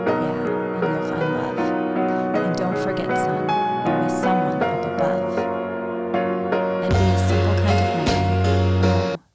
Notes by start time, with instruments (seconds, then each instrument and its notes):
Already playing: upright piano F5
0.05 upright piano B1 B2 F#3 B3 D#4 A#4 D#5, string section B2 B3 D#4
0.10 upright piano A#4
0.45 upright piano F#3 B3 D#4 G#4
0.82 upright piano F#3 B3 D#4 A#4
1.21 upright piano B4
1.57 upright piano F#3 B3 D#4 F4
1.95 upright piano F#3 B3 D#4 F#4
2.33 upright piano G#1 G#2 F#3 B3 D#4 G#4 D#5, string section B2 G#3 F#4
2.37 upright piano B4
2.71 upright piano F#3 B3 D#4 G#4
3.09 upright piano F#3 B3 D#4 B4 F#5
3.49 upright piano G#5
3.85 upright piano F#3 B3 D#4 F4
4.23 upright piano F#3 B3 D#4 B4 F#5
4.60 upright piano F#1 F#2 F#3 C#4 F4 A#4 F5, string section F#3 A#3 F4
4.97 upright piano F#3 C#4 F4 C#5
5.37 upright piano F#3 C#4 F4 A#4
6.14 upright piano F#3 C#4 F4 C#5 F5
6.52 upright piano F#3 C#4 F4 A#4 D#5
6.91 upright piano F#1 F#2 F5, upright bass F#2, kick, ride
6.95 upright piano A#4
7.29 upright piano F#3 C#4 F4 G#4, ride
7.67 upright piano F#3 C#4 F4 G#4 F5, ride
8.06 upright bass F#2, upright piano A#4 F5, snare, ride
8.44 upright piano F#3 C#4 F4 G#4, ride
8.82 upright piano F#3 C#4 F4 A#4, ride